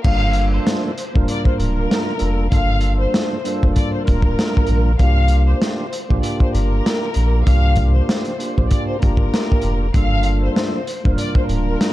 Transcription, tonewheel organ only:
0.04 G2 A#3 D4 F4 A4
1.14 G2 A#3 D4 F4 A#4
2.16 G2 A#3 D4 F4 A4
2.50 G2 A#3 D4 F4 A4
3.44 G2 A#3 D4 F4 A4
4.03 G2 A#3 D4 F4 A#4
4.99 A#3 D4 F4 G4
6.09 A#3 D4 F4 G4
7.13 A#3 D4 F4 G4
7.45 A#3 D4 F4 G4
8.38 A#3 D4 F4 G4
8.99 A#3 D4 F4 G4
9.94 G2 A#3 D4 F4 A4
11.03 G2 A#3 D4 F4 A#4

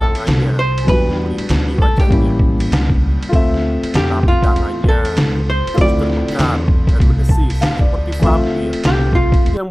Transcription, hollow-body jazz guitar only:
Already playing: A4
0.59 C5
0.89 B4
1.82 A4
1.99 G4
3.97 G4
4.28 F4
4.89 A4
5.50 C5
5.81 D5
8.86 G4
9.15 F4

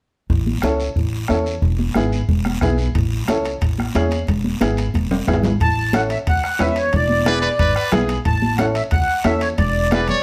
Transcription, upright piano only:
0.63 C#4 E4 A4
1.29 C#4 E4 A4
1.96 B3 E4 G#4
2.62 B3 E4 G#4
3.28 C#4 E4 A4
3.95 C#4 E4 G#4
4.61 B3 E4 G#4
5.27 B3 E4 G#4
5.93 C#4 E4 A4
6.60 C#4 E4 B4
7.26 B3 E4 G#4
7.92 B3 E4 G#4
8.59 C#4 E4 A4
9.24 C#4 E4 A4
9.91 B3 E4 G#4

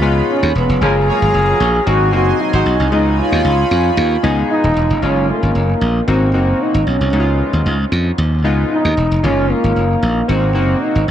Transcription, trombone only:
0.30 C#4
0.57 B3
0.83 G#4
1.89 F#4
2.15 F#4
2.41 D#4
2.94 D#4
3.20 F4
4.51 D#4
5.05 C#4
5.31 A#3
6.10 C4
6.62 D#4
6.88 C#4
8.73 D#4
9.25 C#4
9.52 A#3
10.30 C4
10.83 D#4

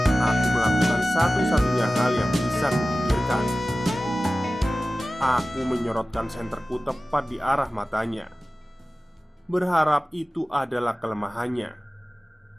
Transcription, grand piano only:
0.06 B1
0.66 B1
1.21 B1
1.58 B2
2.17 B1
2.72 D#2
3.10 B1
3.68 B1
4.25 F#2
4.62 A1
5.01 A1
5.21 E2
5.77 A2
6.14 A1
6.73 A1
7.28 F#1
7.66 E1
8.24 E1
8.80 G1
9.17 E1
9.76 E1
10.31 B1

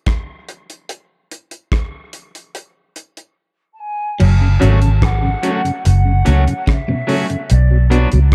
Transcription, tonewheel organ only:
4.41 F#2 C#3
4.60 A3 C#4 F#4
4.82 F#2 C#3
5.22 F#2 C#3
5.42 A3 C#4 F#4
5.64 F#2 C#3
6.05 F#2 C#3
6.25 A3 C#4 F#4
6.46 F#2 C#3
6.88 F#2 C#3
7.08 A3 C#4 F#4
7.30 F#2 C#3
7.71 B2 F#3
7.91 B3 D4 F#4
8.13 B2 F#3

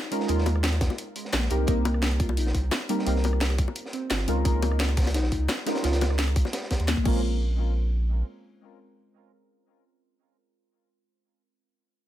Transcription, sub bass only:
0.29 D#2
1.33 A#1
1.50 C2
1.68 C2
2.37 A#1
2.55 C2
3.06 C2
4.11 G1
4.28 C#2
4.45 C#2
5.15 A#1
5.32 C#2
5.84 C#2
6.80 D#2
7.06 A#1

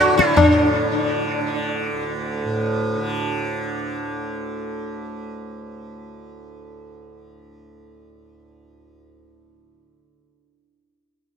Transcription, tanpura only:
Already playing: D2 A2 D3
0.15 D3
0.39 A2
0.92 D3
1.41 D3
1.94 D2
2.44 A2
2.97 D3

